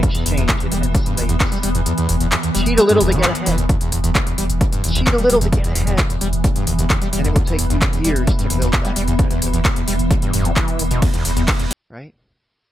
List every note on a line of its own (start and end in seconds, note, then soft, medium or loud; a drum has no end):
0.00 0.09 E2 loud
0.00 3.68 E3 medium
0.00 3.68 B3 medium
0.00 kick loud
0.00 closed hi-hat medium
0.15 0.24 E2 loud
0.15 closed hi-hat medium
0.26 0.37 E1 loud
0.26 0.32 E2 medium
0.26 open hi-hat loud
0.37 0.49 E1 medium
0.37 0.44 E2 medium
0.37 closed hi-hat medium
0.49 0.53 E2 medium
0.49 kick loud
0.49 clap loud
0.49 closed hi-hat medium
0.60 0.67 E2 medium
0.60 closed hi-hat medium
0.72 0.83 E1 loud
0.72 0.78 G3 medium
0.72 open hi-hat loud
0.83 0.94 E1 medium
0.83 closed hi-hat medium
0.95 0.98 G3 medium
0.95 kick loud
0.95 closed hi-hat medium
1.06 1.15 G2 medium
1.06 closed hi-hat medium
1.17 1.28 E1 loud
1.17 1.24 D#2 medium
1.17 open hi-hat loud
1.29 1.40 E1 medium
1.29 1.35 E2 medium
1.29 closed hi-hat medium
1.40 1.47 E2 medium
1.40 kick loud
1.40 clap loud
1.40 closed hi-hat medium
1.52 1.58 G3 loud
1.52 closed hi-hat medium
1.63 1.74 E1 loud
1.63 1.70 G3 medium
1.63 open hi-hat loud
1.75 1.86 E1 medium
1.75 1.81 E2 medium
1.75 closed hi-hat medium
1.86 1.93 E2 loud
1.86 closed hi-hat medium
1.98 2.07 E2 loud
1.98 closed hi-hat medium
2.09 2.20 E1 loud
2.09 2.15 E2 medium
2.09 open hi-hat loud
2.20 2.32 E1 medium
2.20 2.27 E2 medium
2.20 closed hi-hat medium
2.32 2.36 E2 medium
2.32 clap loud
2.32 closed hi-hat medium
2.43 2.50 E2 medium
2.43 closed hi-hat medium
2.55 2.66 E1 loud
2.55 2.61 G3 medium
2.55 open hi-hat loud
2.66 2.77 E1 medium
2.66 closed hi-hat medium
2.78 2.81 G3 medium
2.78 closed hi-hat medium
2.89 2.99 G2 medium
2.89 closed hi-hat medium
3.01 3.12 E1 loud
3.01 3.14 E2 medium
3.01 open hi-hat loud
3.12 3.23 E1 medium
3.12 3.25 E3 medium
3.12 closed hi-hat medium
3.23 3.33 E1 loud
3.23 clap loud
3.23 closed hi-hat medium
3.35 closed hi-hat medium
3.46 3.57 E1 loud
3.46 3.56 E3 loud
3.46 open hi-hat loud
3.58 3.69 E1 medium
3.58 3.64 D#2 medium
3.58 closed hi-hat medium
3.69 3.76 E2 loud
3.69 11.73 E3 medium
3.69 11.73 B3 medium
3.69 kick loud
3.69 closed hi-hat medium
3.81 3.90 E2 loud
3.81 closed hi-hat medium
3.92 4.03 E1 medium
3.92 3.99 E2 medium
3.92 open hi-hat loud
4.04 4.15 E1 medium
4.04 4.10 E2 medium
4.04 closed hi-hat medium
4.15 4.19 E2 medium
4.15 kick loud
4.15 clap loud
4.15 closed hi-hat medium
4.27 4.33 E2 medium
4.27 closed hi-hat medium
4.38 4.49 E1 loud
4.38 4.44 G3 medium
4.38 open hi-hat loud
4.50 4.61 E1 medium
4.50 closed hi-hat medium
4.61 4.65 G3 medium
4.61 kick loud
4.61 closed hi-hat medium
4.73 4.82 G2 medium
4.73 closed hi-hat medium
4.84 4.95 E1 loud
4.84 4.90 D#2 medium
4.84 open hi-hat loud
4.95 5.06 E1 medium
4.95 5.02 D#2 medium
4.95 closed hi-hat medium
5.07 5.13 E2 medium
5.07 kick loud
5.07 clap loud
5.07 closed hi-hat medium
5.18 5.25 G3 loud
5.18 closed hi-hat medium
5.29 5.40 E1 loud
5.29 5.36 G3 medium
5.29 open hi-hat loud
5.41 5.52 E1 medium
5.41 5.47 E2 medium
5.41 closed hi-hat medium
5.52 5.59 E2 loud
5.52 kick loud
5.52 closed hi-hat medium
5.64 5.73 E2 loud
5.64 closed hi-hat medium
5.75 5.86 E1 loud
5.75 5.82 E2 medium
5.75 open hi-hat loud
5.87 5.98 E1 medium
5.87 5.93 E2 medium
5.87 closed hi-hat medium
5.98 6.02 E2 medium
5.98 kick loud
5.98 clap loud
5.98 closed hi-hat medium
6.10 6.16 E2 medium
6.10 closed hi-hat medium
6.21 6.32 E1 loud
6.21 6.28 G3 medium
6.21 open hi-hat loud
6.33 6.44 E1 medium
6.33 closed hi-hat medium
6.44 6.48 G3 medium
6.44 kick loud
6.44 closed hi-hat medium
6.56 6.65 G2 medium
6.56 closed hi-hat medium
6.67 6.78 E1 loud
6.67 6.73 D#2 medium
6.67 open hi-hat loud
6.78 6.90 E1 medium
6.78 6.85 D#2 medium
6.78 closed hi-hat medium
6.90 6.96 E2 medium
6.90 kick loud
6.90 clap loud
6.90 closed hi-hat medium
7.01 7.08 G3 loud
7.01 closed hi-hat medium
7.13 7.24 E1 loud
7.13 7.19 G3 medium
7.13 open hi-hat loud
7.24 7.35 E1 medium
7.24 7.31 E2 medium
7.24 closed hi-hat medium
7.36 7.42 E2 loud
7.36 kick loud
7.36 closed hi-hat medium
7.47 7.57 E2 loud
7.47 closed hi-hat medium
7.59 7.70 E1 loud
7.59 7.65 E2 medium
7.59 open hi-hat loud
7.70 7.81 E1 medium
7.70 7.76 E2 medium
7.70 closed hi-hat medium
7.82 7.85 E2 medium
7.82 kick loud
7.82 clap loud
7.82 closed hi-hat medium
7.93 7.99 E2 medium
7.93 closed hi-hat medium
8.04 8.15 E1 loud
8.04 8.11 G3 medium
8.04 open hi-hat loud
8.16 8.27 E1 medium
8.16 closed hi-hat medium
8.27 8.31 G3 medium
8.27 kick loud
8.27 closed hi-hat medium
8.39 8.48 G2 medium
8.39 closed hi-hat medium
8.50 8.61 E1 loud
8.50 8.57 D#2 medium
8.50 open hi-hat loud
8.62 8.73 E1 medium
8.62 8.68 D#2 medium
8.62 closed hi-hat medium
8.73 8.80 E2 medium
8.73 kick loud
8.73 clap loud
8.73 closed hi-hat medium
8.85 8.91 G3 loud
8.85 closed hi-hat medium
8.96 9.07 E1 loud
8.96 9.02 G3 medium
8.96 open hi-hat loud
9.08 9.19 E1 medium
9.08 9.14 E2 medium
9.08 closed hi-hat medium
9.19 9.25 E2 loud
9.19 kick loud
9.19 closed hi-hat medium
9.31 9.40 E2 loud
9.31 closed hi-hat medium
9.42 9.53 E1 loud
9.42 9.48 E2 medium
9.42 open hi-hat loud
9.53 9.65 E1 medium
9.53 9.60 E2 medium
9.53 closed hi-hat medium
9.65 9.69 E2 medium
9.65 kick loud
9.65 clap loud
9.65 closed hi-hat medium
9.76 9.83 E2 medium
9.76 closed hi-hat medium
9.88 9.99 E1 loud
9.88 9.94 G3 medium
9.88 open hi-hat loud
9.99 10.10 E1 medium
9.99 closed hi-hat medium
10.11 10.14 G3 medium
10.11 kick loud
10.11 closed hi-hat medium
10.22 10.32 G2 medium
10.22 closed hi-hat medium
10.33 10.45 E1 loud
10.33 10.47 G2 loud
10.33 open hi-hat loud
10.45 10.56 E1 medium
10.45 10.51 E2 medium
10.45 closed hi-hat medium
10.56 10.81 E3 medium
10.56 kick loud
10.56 clap loud
10.56 closed hi-hat medium
10.68 closed hi-hat medium
10.79 10.90 E1 loud
10.79 10.83 D#3 medium
10.79 open hi-hat loud
10.91 11.02 E1 medium
10.91 11.00 B2 medium
10.91 closed hi-hat medium
11.02 11.09 E2 loud
11.02 kick loud
11.02 closed hi-hat medium
11.02 ride medium
11.14 11.23 E2 loud
11.14 closed hi-hat medium
11.25 11.36 E1 loud
11.25 11.31 E2 medium
11.25 open hi-hat loud
11.36 11.48 E1 medium
11.36 11.43 E2 medium
11.36 closed hi-hat medium
11.48 11.52 E2 medium
11.48 kick loud
11.48 clap loud
11.48 closed hi-hat medium
11.48 ride medium
11.59 11.66 E2 medium
11.59 closed hi-hat medium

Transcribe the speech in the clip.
exchange it enslaves. Cheat a little to get ahead. Cheat a little to get ahead. And it will take you years to build back the credibility that you lost. Right?